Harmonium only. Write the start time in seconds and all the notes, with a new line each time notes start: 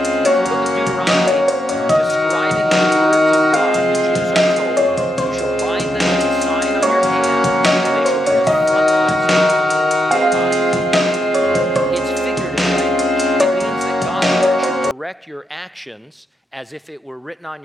Already playing: C#3 G#3 C4 F4
0.25 A#3 C#4 F#4
1.90 D#3 D#4 F#4 A#4
3.54 G#3 C4 F4
5.18 C#3 G#3
6.82 A#3 C#4 F#4
8.47 D#3 D#4 F#4 A#4
10.11 G#3 C4 F4
11.76 C#3
13.40 A#3 C#4 F#4